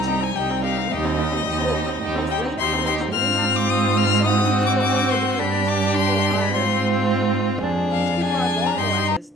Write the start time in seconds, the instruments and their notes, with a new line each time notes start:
Already playing: cello C2, violin A#5
0.07 viola D#4, violin G4
0.21 viola C4, violin D#4 G#5
0.35 cello C2, viola D#4, violin G4 G5
0.50 viola C4, violin D#4
0.63 viola D#4, violin G4 F5
0.76 viola C4, violin D#4
0.91 cello D#2, viola D#4, violin G4 D#5
1.05 viola C4, violin D#4
1.18 viola D#4, violin G4
1.31 viola C4, violin D#4
1.46 cello D#2, viola D#4, violin G4
1.59 viola C4, violin D#4
1.73 viola D#4, violin G4
1.86 viola C4, violin D#4
2.01 cello D#2, viola D#4, violin G4
2.15 viola C4, violin D#4
2.29 viola D#4, violin G4 G5
2.45 viola C4, violin D#4
2.58 cello D#2, viola D#4, violin G4 C6
2.73 viola C4, violin D#4
2.86 viola D#4, violin G4 C6
3.00 viola C4, violin D#4
3.12 cello G#2, viola C4, violin F4 F6
3.56 violin D6
3.70 violin D#6
3.97 violin F6
4.24 viola C4, violin F#4 D#6
4.66 violin D6
4.81 violin D6
5.10 violin C6
5.39 cello G2, viola D4, violin G4 B5
5.68 violin D6
5.96 violin C6
6.41 violin B5
6.51 cello G#2, viola C4, violin F4 C6
7.63 cello F2, viola D4, violin G#4
7.91 violin F5
8.20 viola D4, violin G#4 G#5
8.66 violin A#5
8.77 cello G2, viola D#4, violin G4 C6
9.08 violin A#5